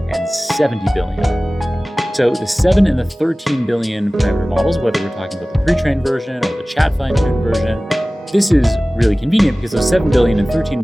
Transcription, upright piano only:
Already playing: C#5
0.12 E5
0.50 G#5
0.87 F#5
1.18 F5
1.24 F#5
1.60 G#5
1.97 G#5
2.71 D#5
4.20 B4
4.56 C#5
5.67 D#5
6.05 B4
6.41 B4
7.10 C#5
7.15 B4
7.52 C#5
7.90 D#5
8.64 E5
10.12 B4
10.49 D#5

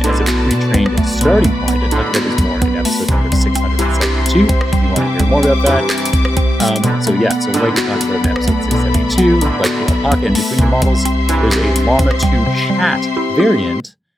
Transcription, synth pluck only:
Already playing: B2 A3 B3
0.04 D4
0.27 F#4
0.74 B3
0.97 A3
1.21 B2
1.45 A3
1.68 B3
1.92 D4
2.15 F#4
2.62 B3
2.85 A3
3.09 C3
3.32 G3
3.55 C4
3.79 E4
4.02 G4
4.49 C4
4.72 G3
4.96 C3
5.20 G3
5.43 C4
5.67 E4
5.90 G4
6.37 C4
6.60 G3
6.83 B2
7.07 A3
7.30 B3
7.54 D4
7.77 F#4
8.24 B3
8.47 A3
8.71 B2
8.95 A3
9.18 B3
9.42 D4
9.64 F#4
10.11 B3
10.35 A3
10.59 C3
10.82 G3
11.05 C4
11.29 E4
11.52 G4
11.99 C4
12.23 G3
12.46 C3
12.69 G3
12.93 C4
13.17 E4
13.39 G4

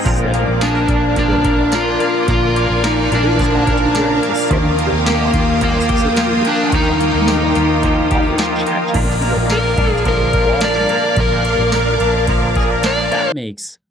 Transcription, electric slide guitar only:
0.63 D4
1.19 D4
1.75 F4
2.30 F4
2.86 D#4
3.14 D4
5.10 A#3
5.64 A#3
6.47 D4
6.75 D#4
9.52 A#4
10.08 A#4
10.64 D5
11.20 A#4
12.86 D5
13.30 C5

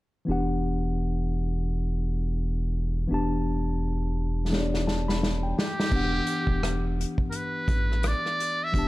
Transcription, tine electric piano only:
0.25 E3 B3 D4
0.30 G4 F#5
3.08 E3 B3 D4
3.12 G4 A5
4.50 E3 B3 D4 G4 C#5
4.60 D5
4.87 A5
5.08 B5
5.43 G5
5.90 E3 B3 D4
5.94 G4 F#5
8.72 E3 B3 D4
8.77 G4 A5

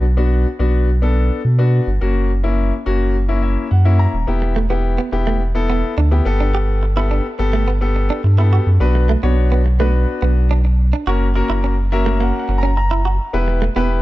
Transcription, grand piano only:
0.17 B3 D4 F#4
0.59 B3 D4 F#4
1.02 B3 D4 A4
1.59 B3 D4 F#4
2.01 A#3 C#4 F#4
2.43 A#3 C#4 E4
2.86 A#3 C#4 F#4
3.28 A#3 C#4 E4
3.43 E5
3.71 F#5
3.85 A#3 C#4 E4
3.99 A#5
4.27 B3 E4 G4
4.70 B3 E4 G4
5.12 B3 E4 G4
5.55 B3 E4 A4
6.11 B3 E4 G4
6.25 B3 G4 A4
6.96 B3 G4 A4
7.39 B3 G4 A4
7.81 B3 G4 A4
8.38 B3 G4 A4
8.80 B3 D4 F#4 B4
9.23 B3 D4 F#4 C#5
9.80 B3 D4 F#4 B4
11.07 A#3 C#4 F#4 A#4
11.35 A#3 C#4 F#4 A#4
11.92 A#3 C#4 F#4 A#4 E5
12.20 F#5
12.39 F#5
12.58 A#5
12.77 A#5
13.33 B3 E4 G4 B4
13.76 B3 E4 G4 B4

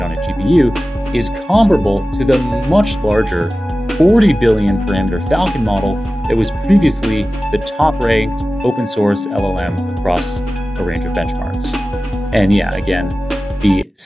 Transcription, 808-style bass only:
Already playing: F#1
0.27 F#1
0.56 F#1
0.95 F#1
1.54 F#1
1.84 F#1
2.13 F#1
2.52 F#1
2.72 F#1
2.91 F#1
3.11 F#1
3.30 C#2
3.41 F#2
3.70 F#1
4.09 F#1
4.68 F#1
4.87 G#1
4.98 F#1
5.17 F#2
5.27 F#1
5.66 F#1
5.85 F#1
6.05 F#1
6.25 F#1
6.55 F#1
6.83 F#1
7.23 F#1
7.81 F#1
8.11 F#1
8.40 F#1
9.38 F#1
9.58 C#2
9.68 F#2
9.97 F#1
10.36 F#1
10.95 F#1
11.15 G#1
11.25 F#1
11.45 F#2
11.54 F#1
11.93 F#1
12.13 F#1
12.32 F#1
12.52 F#1
12.82 F#1
13.11 F#1
13.50 F#1

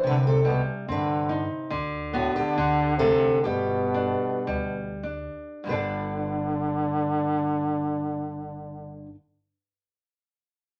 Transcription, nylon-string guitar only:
0.03 C3
0.45 G3
0.88 C4
1.29 D#4
1.70 D3
2.13 B3
2.58 D3
3.01 A3
3.45 G3
3.94 D4
4.47 G3
5.03 D4
5.64 G2 D3 G3
5.71 D4 A4

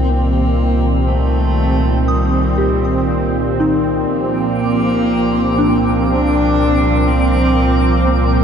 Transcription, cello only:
0.02 C4
0.10 A#3
1.08 A3
2.09 G3
4.09 A#3
6.10 D4
7.08 C4
8.07 A#3

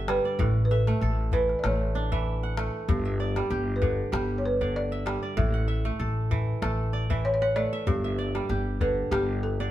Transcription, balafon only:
Already playing: G4
0.09 B4
0.40 A4
0.65 B4
0.71 A4
1.34 B4
1.59 D5
1.66 C#5
3.76 B4
3.82 A4
4.38 C#5
4.45 B4
4.76 D5
5.38 E5
7.25 C#5
7.34 C#5
7.42 C#5
7.56 D5
8.81 B4
9.11 G4
9.43 A4

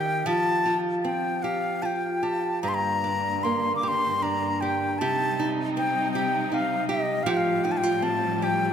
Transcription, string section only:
2.63 G2 D3 A#3
4.99 C3 G3 D#4
7.27 A2 F3 G3

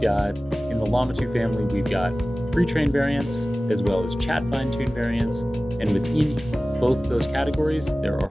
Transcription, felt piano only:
Already playing: G#2 C#4 F4 D#5
0.51 C#4 F4 D#5
1.17 A#2 B2 G#4 B4
1.85 A#2 G#4 B4
2.52 A#3 G#4 A#4
3.18 A#2 G#4 A#4
3.26 B4
3.85 B2 A#3 G#4 A#4
4.52 A#3 G#4 C#5
5.19 A#2 G#4 A#4
5.27 B4
5.86 A#2 G#4 B4
6.52 G#2 C#4 F4 D#5
7.19 C#4 F4 D#5
7.86 C#4 F4 D#5

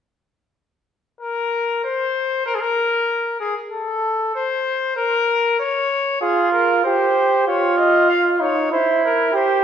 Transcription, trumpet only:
1.21 A#4
1.84 C5
2.46 A#4
2.55 G#4
2.61 A#4
3.40 G#4
3.71 A4
4.35 C5
4.97 A#4
5.60 C#5
6.21 G#4
6.52 A#4
6.84 C5
7.48 C#5
7.78 D#5
8.09 F5
8.42 C#5
8.72 C5
9.05 A#4
9.35 C5

